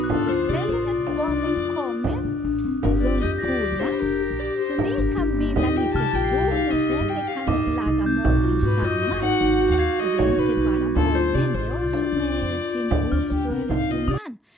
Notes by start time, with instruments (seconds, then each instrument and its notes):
Already playing: clarinet F#4, crotales D#6
0.04 crotales F#6
0.09 upright bass D2, marimba D4, clarinet F4, violin A4, frame drum
0.27 marimba F4, violin C5, crotales F6, frame drum
0.49 upright bass C3, marimba G4, violin D5
0.68 upright bass A1, marimba F4, violin C5, frame drum
0.87 marimba F4, violin D5, frame drum
0.97 upright bass C2
1.07 marimba D4, frame drum
1.26 upright bass C2, marimba D4, frame drum
1.46 marimba F4
1.56 upright bass F2
1.65 marimba F4, frame drum
1.86 marimba F4
2.04 upright bass D2, marimba D4, frame drum
2.24 upright bass C2, marimba D4
2.44 upright bass A1, marimba D4
2.64 upright bass G1, marimba C4
2.82 upright bass G1, marimba D4, clarinet G4, violin A#4, frame drum
3.02 marimba F4, violin D5, frame drum
3.21 upright bass F2, marimba G4, violin D#5, crotales G6
3.39 marimba F4, violin D5, crotales A#6
3.43 upright bass D2
3.62 marimba G4, frame drum
3.72 upright bass F1
3.80 marimba D4, violin C5, frame drum
4.00 upright bass F1, marimba D4, violin A#4
4.19 marimba G4, frame drum
4.30 upright bass A#1
4.39 marimba G4, violin D5
4.59 marimba G4, violin C5
4.78 upright bass G1, marimba D4, violin A#4, frame drum
4.97 upright bass G1, marimba D4
5.17 upright bass G1, marimba D4
5.36 marimba A#3
5.55 upright bass D#2, marimba D#4, clarinet G4, violin D#5, frame drum
5.75 marimba F4, violin G5
5.94 upright bass C3, marimba G4, violin A5, crotales F6
6.12 upright bass A#1, marimba F4, violin G5, crotales A6
6.24 crotales C7
6.31 marimba G4, frame drum
6.42 upright bass C2
6.51 marimba D#4, violin F5, frame drum
6.70 upright bass C2, marimba D#4, violin D#5
6.90 marimba G4, frame drum
7.00 upright bass G2
7.09 marimba G4, violin G5
7.28 marimba G4, violin F5
7.47 upright bass D#2, marimba D#4, violin D#5, crotales D6, frame drum
7.66 upright bass D#2, marimba D#4
7.86 upright bass C2, marimba D#4
8.05 marimba C4, crotales G6
8.24 upright bass B1, marimba D#4, clarinet F#4, frame drum
8.44 marimba F4, frame drum
8.62 upright bass G#2, marimba F#4, violin B4
8.82 upright bass F#2, marimba F4, violin D#5
9.02 marimba F#4, frame drum
9.12 upright bass G#1
9.22 marimba D#4, violin F#5, frame drum
9.41 upright bass G#1, marimba D#4
9.60 marimba F#4, frame drum
9.70 upright bass D#2, violin F#5
9.79 marimba F#4, violin F5, crotales G#6
9.99 marimba F#4, violin D#5
10.18 upright bass B1, marimba D#4, violin C#5, frame drum
10.37 upright bass B1, marimba D#4, violin B4
10.57 upright bass B1, marimba D#4
10.77 marimba B3
10.95 upright bass D2, marimba D4, clarinet F4, violin A4, frame drum
11.15 marimba F4, violin C5, crotales G6, frame drum
11.35 upright bass C3, marimba G4, violin D5
11.54 upright bass A1, marimba F4, violin C5
11.73 marimba F4, violin D5
11.84 upright bass C2
11.93 marimba D4, frame drum
12.12 upright bass C2, marimba D4
12.31 marimba F4
12.42 upright bass F2
12.52 marimba F4
12.71 marimba F4
12.90 upright bass D2, marimba D4, frame drum
13.10 upright bass D2, marimba D4, crotales F6, frame drum
13.30 upright bass D2, marimba D4, violin G4
13.50 upright bass C2, marimba C4, violin A#4, frame drum
13.69 upright bass C2, marimba D#4, violin F5, frame drum
13.90 marimba F4, violin D#5
14.08 upright bass C3, marimba G4, violin D5, crotales D#6